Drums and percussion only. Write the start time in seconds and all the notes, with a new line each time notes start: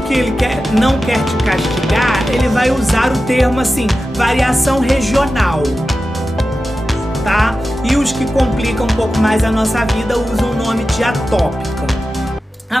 0.02 closed hi-hat
0.15 snare, open hi-hat
0.27 closed hi-hat
0.40 kick, snare, closed hi-hat
0.52 snare, closed hi-hat, high conga
0.65 snare, open hi-hat, high conga
0.77 snare, closed hi-hat
0.89 kick, snare, closed hi-hat
1.02 snare, closed hi-hat
1.15 snare, open hi-hat, high conga
1.27 snare, closed hi-hat
1.40 kick, snare, closed hi-hat
1.46 snare
1.52 snare, closed hi-hat
1.58 snare
1.65 snare, open hi-hat
1.71 snare
1.77 snare, closed hi-hat
1.83 snare
1.90 kick, snare, closed hi-hat
1.96 snare
2.02 snare, closed hi-hat
2.08 snare
2.15 snare, open hi-hat
2.21 snare
2.27 snare, closed hi-hat
2.33 snare
2.40 kick, closed hi-hat, crash
2.52 closed hi-hat, high conga
2.65 open hi-hat
2.77 closed hi-hat
2.89 kick, clap, closed hi-hat
3.02 closed hi-hat
3.15 open hi-hat, high conga
3.27 closed hi-hat
3.40 kick, closed hi-hat
3.52 closed hi-hat
3.65 open hi-hat
3.77 closed hi-hat
3.90 kick, clap, closed hi-hat
4.02 closed hi-hat
4.15 open hi-hat
4.27 closed hi-hat
4.39 kick, closed hi-hat
4.52 closed hi-hat, high conga
4.65 open hi-hat, high conga
4.77 closed hi-hat
4.90 kick, clap, closed hi-hat
5.02 closed hi-hat
5.15 clap, open hi-hat, high conga
5.27 closed hi-hat
5.40 kick, closed hi-hat
5.52 closed hi-hat
5.65 open hi-hat
5.77 closed hi-hat
5.90 kick, clap, closed hi-hat
6.02 closed hi-hat
6.15 open hi-hat
6.27 closed hi-hat
6.40 kick, closed hi-hat
6.52 closed hi-hat, high conga
6.65 open hi-hat
6.77 closed hi-hat
6.90 kick, clap, closed hi-hat
7.02 closed hi-hat
7.15 open hi-hat, high conga
7.27 closed hi-hat
7.40 kick, closed hi-hat
7.52 closed hi-hat
7.65 open hi-hat
7.77 closed hi-hat
7.90 kick, clap, closed hi-hat
8.02 closed hi-hat
8.15 open hi-hat
8.27 closed hi-hat
8.40 kick, closed hi-hat
8.52 closed hi-hat, high conga
8.65 open hi-hat, high conga
8.77 closed hi-hat
8.90 kick, clap, closed hi-hat
9.02 closed hi-hat
9.15 clap, open hi-hat, high conga
9.27 closed hi-hat
9.40 kick, closed hi-hat
9.52 closed hi-hat
9.65 open hi-hat
9.77 closed hi-hat
9.90 kick, clap, closed hi-hat
10.02 closed hi-hat
10.15 open hi-hat
10.27 closed hi-hat
10.39 kick, closed hi-hat
10.52 closed hi-hat, high conga
10.65 open hi-hat
10.77 closed hi-hat
10.89 kick, clap, closed hi-hat
11.02 closed hi-hat
11.15 open hi-hat, high conga
11.27 closed hi-hat
11.39 kick, closed hi-hat
11.52 closed hi-hat
11.65 open hi-hat
11.77 closed hi-hat
11.89 kick, clap, closed hi-hat
12.02 closed hi-hat
12.15 open hi-hat
12.27 closed hi-hat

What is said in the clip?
que ele quer, não quer te castigar, ele vai usar o termo assim, variação regional. Tá? E os que complicam um pouco mais a nossa vida usam o nome de atópica. A